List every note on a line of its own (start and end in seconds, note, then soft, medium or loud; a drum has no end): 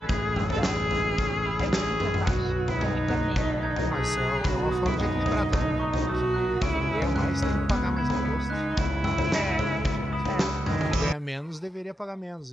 0.00 0.91 G#3 medium
0.00 0.92 C#4 medium
0.00 0.65 E4 medium
0.00 2.23 C#5 medium
0.00 2.24 G#5 soft
0.00 2.23 E6 medium
0.00 0.38 F#6 medium
0.09 2.24 A1 medium
0.09 1.46 A2 medium
0.09 0.48 G#4 medium
0.09 kick medium
0.09 floor tom medium
0.36 0.90 E6 medium
0.36 mid tom medium
0.50 0.64 A4 medium
0.50 floor tom medium
0.63 2.01 E3 medium
0.63 1.70 G#4 medium
0.63 snare medium
0.91 1.99 G#3 medium
0.91 1.46 E6 medium
0.91 floor tom medium
1.18 1.72 C#4 medium
1.18 kick medium
1.18 floor tom medium
1.46 2.28 E4 medium
1.46 1.73 D#6 medium
1.59 floor tom medium
1.72 2.28 C#4 soft
1.72 2.25 G#4 medium
1.72 2.00 E6 medium
1.72 snare medium
2.00 2.28 G#3 soft
2.00 2.28 G#6 medium
2.00 mid tom medium
2.14 mid tom medium
2.26 4.41 B1 medium
2.26 2.82 B2 medium
2.26 2.71 F#4 medium
2.26 6.57 B4 medium
2.26 6.56 F#5 soft
2.26 6.57 D#6 medium
2.26 2.82 F#6 medium
2.26 kick medium
2.26 floor tom medium
2.68 2.85 E4 medium
2.68 floor tom medium
2.81 4.18 B2 medium
2.81 3.36 D#4 medium
2.81 3.09 G#6 medium
2.81 mid tom medium
3.08 4.17 F#3 medium
3.08 3.64 F#6 medium
3.08 floor tom medium
3.36 3.90 A3 medium
3.36 3.75 D#4 medium
3.36 kick medium
3.36 floor tom medium
3.63 5.00 D#4 medium
3.63 4.18 G#6 medium
3.76 floor tom medium
3.92 5.27 A3 medium
3.92 4.48 G#4 medium
4.17 5.27 F#3 medium
4.17 4.72 F#6 medium
4.43 6.58 B1 medium
4.43 4.99 B2 medium
4.43 4.89 F#4 medium
4.43 6.59 B5 soft
4.43 kick medium
4.43 floor tom medium
4.72 5.24 D#6 medium
4.86 5.00 E4 medium
4.86 floor tom medium
5.00 6.35 B2 medium
5.00 5.50 D#4 medium
5.00 mid tom medium
5.26 6.35 F#3 medium
5.26 5.80 D#6 medium
5.26 floor tom medium
5.53 6.08 A3 medium
5.53 5.92 D#4 medium
5.53 kick medium
5.53 floor tom medium
5.79 6.62 D#4 medium
5.79 6.07 C#6 medium
5.93 floor tom medium
6.07 6.63 A3 medium
6.07 6.64 F#4 medium
6.07 6.34 D#6 medium
6.34 6.62 F#3 medium
6.34 6.61 F#6 medium
6.61 8.74 C#2 medium
6.61 7.17 C#3 medium
6.61 7.05 E4 medium
6.61 10.90 B4 medium
6.61 10.90 E5 soft
6.61 10.90 G#5 soft
6.61 8.76 C#6 medium
6.61 7.16 E6 medium
6.61 kick medium
6.61 floor tom medium
7.02 7.70 C#4 medium
7.02 floor tom medium
7.15 8.52 C#3 medium
7.15 7.43 F#6 medium
7.15 mid tom medium
7.42 8.52 G#3 medium
7.42 7.97 E6 medium
7.42 floor tom medium
7.69 7.95 B3 medium
7.69 8.24 B3 medium
7.69 kick medium
7.69 floor tom medium
7.97 8.48 B3 medium
7.97 9.33 E4 medium
7.97 8.51 G#6 medium
8.10 floor tom medium
8.25 9.59 B3 medium
8.50 9.59 G#3 medium
8.50 8.81 D#4 medium
8.50 9.04 F#6 medium
8.77 10.89 C#2 medium
8.77 9.31 C#3 medium
8.77 10.41 E4 medium
8.77 kick medium
8.77 floor tom medium
9.04 9.57 E6 medium
9.04 mid tom medium
9.18 floor tom medium
9.32 10.67 C#3 medium
9.32 snare medium
9.58 10.66 G#3 medium
9.58 10.13 E6 medium
9.58 floor tom medium
9.85 10.38 B3 medium
9.85 kick medium
9.85 floor tom medium
10.13 10.94 E4 medium
10.13 10.40 D#6 medium
10.25 floor tom medium
10.39 10.93 B3 medium
10.39 10.67 E6 medium
10.39 snare medium
10.66 10.96 D#3 medium
10.66 10.94 G#3 medium
10.66 10.94 G#6 medium
10.66 mid tom medium
10.81 mid tom medium
10.91 11.13 E1 medium
10.91 11.13 E3 medium
10.91 11.13 G#4 medium
10.91 11.13 B4 soft
10.91 11.13 G#5 soft
10.91 11.13 B5 medium
10.91 11.13 E6 medium
10.91 kick medium
10.91 floor tom medium
10.91 crash medium